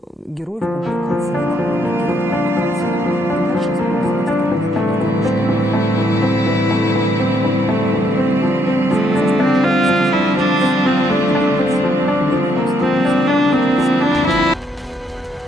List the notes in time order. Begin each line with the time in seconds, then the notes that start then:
0.61 D3 F3
0.86 A#3
0.96 G3
1.10 F3
1.15 F4
1.27 C4
1.34 D4
1.59 F3
1.83 A#3
2.08 F3
2.32 D4
2.57 F3
2.81 A#3
3.06 F3
3.30 D4
3.54 F3
3.79 A#3
4.03 F3
4.27 D4
4.51 A2 E3
4.76 A3
4.98 E3 E4
5.25 C4
5.49 E3
5.73 A3
5.98 E3
6.22 C4
6.46 E3
6.71 A3
6.95 E3
7.20 C4
7.44 E3
7.69 A3
7.93 E3
8.17 C4
8.42 F3
8.67 C4
8.91 F3 A3
9.16 D4
9.40 C4 D4
9.64 C4 F4
9.88 F3
10.12 D4 E4
10.37 F3 D4
10.62 C4
10.86 F3 C4
11.11 A3 D4
11.35 D4
11.59 C4
11.83 F3
12.08 D4
12.32 F3
12.56 A#3
12.81 F3 C4
13.05 D4
13.26 D4 E4
13.52 A#3 C4
13.78 F3
14.01 D4
14.26 F3 E4